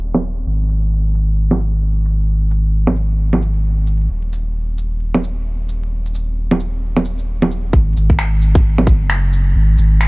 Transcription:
Already playing: D#1
0.14 low bongo
0.24 shaker
0.46 G#1
0.69 shaker
1.14 shaker
1.51 low bongo
1.60 shaker
2.05 shaker
2.51 shaker
2.87 low bongo
2.96 shaker
3.33 low bongo
3.42 shaker
3.87 shaker
4.10 D#1
4.33 shaker
4.78 shaker
5.15 low bongo
5.24 shaker
5.69 shaker
6.05 shaker
6.15 shaker
6.51 low bongo
6.60 shaker
6.97 low bongo, shaker
7.05 shaker
7.19 shaker
7.42 low bongo
7.51 shaker
7.73 G#1, kick
7.96 G#1, shaker
8.10 kick
8.19 finger snap
8.42 shaker
8.55 kick
8.78 low bongo
8.87 kick, shaker
9.01 F#1
9.10 finger snap
9.33 shaker
9.55 G#1
9.78 G#1, shaker
10.01 finger snap

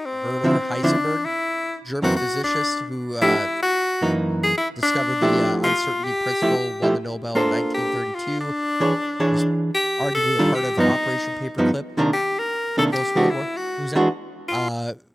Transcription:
0.06 C4
0.44 D3 F3 C4 E4
0.83 D3 F3 C4 D4 E4
1.25 E4
2.02 F#2 E3 A#3 C4 F#4
2.16 F#4
2.44 D4
3.21 F3 A3 D4 E4 G4
3.62 F#4
4.01 F#2 E3 A#3 D#4
4.43 G#4
4.57 E4
4.83 D4
5.21 F3 A3 E4 G4
5.64 F4
6.04 G4
6.42 F3 A3 E4 G4
6.82 F3 A3 E4 G4
7.35 A#3 D4 F4 A4 C5
7.74 G4
8.15 F4
8.41 D4
8.80 E3 D4 G#4 C#5
9.20 E3 D4 G#4 C#5
9.74 G4
10.15 A4
10.39 D#3 G3 D4 F4
10.55 G4
10.77 G2 F3 B3 D#4
11.58 G2 F3 B3 D#4
11.97 C3 D#3 A#3 D4
12.13 G4
12.39 A#4
12.77 C3 D#3 A#3 D4 A4
12.92 G4
13.16 E3 G#3 D4 F#4
13.31 E4
13.57 F#4
13.95 E3 G#3 D4 F#4
14.48 F4

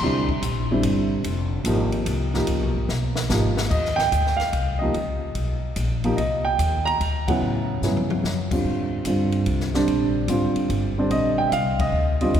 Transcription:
Already playing: C6
0.01 C2 D3 G3 C4 E4
0.29 kick
0.42 A#1, kick, hi-hat pedal, ride
0.71 D3 G3 C4 E4
0.83 G1, kick, ride
1.24 F1, kick, ride
1.64 G#1 F3 A#3 D#4 G4, kick, hi-hat pedal, ride
1.92 ride
2.06 C2, kick, ride
2.34 F3 A#3 D#4 G4, snare
2.47 C#2, kick, ride
2.61 B1
2.75 G#1
2.89 B1, snare
3.16 snare
3.30 G#1 F3 A#3 D#4 G4, snare, hi-hat pedal
3.57 snare
3.70 D#2 D#5, kick, crash
3.85 snare
3.96 G5, snare
4.12 D2, kick, hi-hat pedal, ride
4.26 snare
4.37 F5, snare, ride
4.53 C2, kick, ride
4.79 F3 A#3 D#4 D#5
4.83 G4
4.94 C#2, kick, ride
5.35 B1, kick, ride
5.76 A#1, kick, hi-hat pedal, ride
6.04 F3 A#3 D#4 G4, ride
6.17 C2 D#5, kick, ride
6.45 G5
6.59 D#2, kick, hi-hat pedal, ride
6.85 A#5, ride
7.00 D2, kick, ride
7.28 C#3 F#3 B3 E4 F#5, kick, ride
7.41 A2
7.82 G2 C#3 F#3 B3 E4, snare, hi-hat pedal
7.97 mid tom
8.10 mid tom
8.24 F#2, snare
8.51 D3 G3 C4 F4, kick, crash
8.64 G#2, kick
9.05 G2 D3 G3 C4 F4, kick, hi-hat pedal, ride
9.32 ride
9.46 C2, kick, ride
9.60 snare
9.74 D3 G3 C4 D4, snare
9.87 A#1, kick, ride
10.28 G#1 D3 G3 C4 F4, kick, hi-hat pedal, ride
10.56 muted upright bass stroke, ride
10.70 G1, kick, ride
10.98 D3 G3 C4 D4
11.10 A#1 D#5, kick, ride
11.38 G5
11.48 E5
11.52 C2 F5, kick, hi-hat pedal, ride
11.79 D#5, kick, ride
11.92 D2
12.21 D3 G3 C4 F4 D#5, ride
12.34 D#2, kick, ride

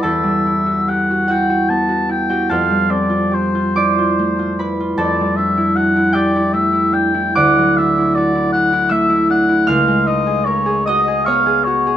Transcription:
Already playing: G3 B3 F#4 B4 B5
0.02 E2 A4 E5 A5
0.23 G3
0.46 E4
0.66 F#4
0.88 G4 F#5
1.10 F#4
1.28 E4 F#4 F#5 G5
1.50 F#4
1.69 B3 A5
1.88 F#4
2.09 E4 G5
2.29 F#4 G4 G5
2.49 F2 A4 F5 A5
2.70 G3
2.89 C4 D5
3.09 F4
3.31 G4 C5
3.55 F4
3.76 E4 D5 D6
3.98 F4
4.19 A3
4.39 F4
4.59 E4 B4 B5
4.80 F4
4.97 F2 A4 D5 A5
5.21 G3
5.36 D4 E5
5.57 E4
5.76 F#4 F#5
5.96 E4
6.13 D4 G4 D5 G5
6.36 E4
6.53 A3 E5
6.73 E4
6.93 D4 G5
7.14 E4
7.35 D2 D5 F#5 D6
7.58 F#3
7.77 D4 E5
7.98 E4
8.15 F#4 D5
8.35 E4
8.53 D4 F#5
8.73 E4
8.89 A3 E5 E6
9.09 E4
9.30 D4 F#5
9.49 E4
9.67 C#2 F5 F6
9.87 G#3
10.07 D#4 D#5
10.27 G#4
10.45 A#4 C#5
10.66 G#4
10.86 F#4 D#5 D#6
11.08 G#4
11.25 B3 C#5 F5 C#6
11.46 G#4
11.64 F#4 C#5
11.87 G#4

